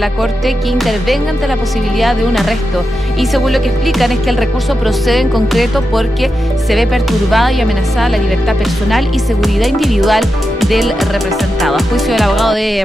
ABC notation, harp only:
X:1
M:4/4
L:1/16
Q:"Swing 16ths" 1/4=153
K:Em
V:1 name="Harp"
z16 | z16 | E E G A E A B E A E B A E A B E | E E G A E A B E z E B A E A B E |
E E G A E A c E A E c A E A c E | E E G A E A c E z E a E c c c E | z E G B z B d E z E d B z B d E | E E G B z B d E B E d B E B d E |]